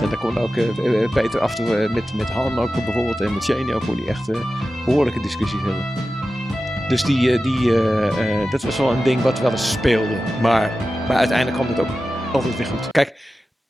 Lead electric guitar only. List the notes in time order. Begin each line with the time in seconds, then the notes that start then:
0.04 D5
0.30 C5
1.14 D5
1.39 E5
1.95 C5
2.21 E5
2.74 E5
3.27 D5
3.82 C5
4.34 D5
4.61 C5
5.43 D5
5.68 E5
6.22 C5
6.53 E5
7.06 E5
7.58 D5
8.12 B4
8.67 C5
9.08 E5
9.45 G5
9.73 A5
10.29 A5
10.82 G5
11.64 E5
11.90 D5
12.33 C5
12.46 C5